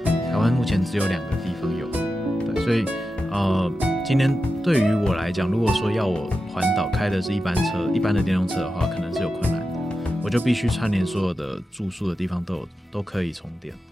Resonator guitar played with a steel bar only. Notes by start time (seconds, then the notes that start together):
0.06 E5
1.01 C#5
1.95 B4
2.56 A4
2.87 C#5
3.81 F#5
4.75 E5
5.43 D5
5.67 A5
6.62 F#5
7.57 A5
8.17 G#5
8.51 F#5
8.83 E5
9.16 E5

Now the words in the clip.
台湾目前只有两个地方有，对，所以呃，今天对于我来讲，如果说要我环岛开的是一般车、一般的电动车的话，可能是有困难的。我就必须串联所有的住宿的地方都有都可以充电，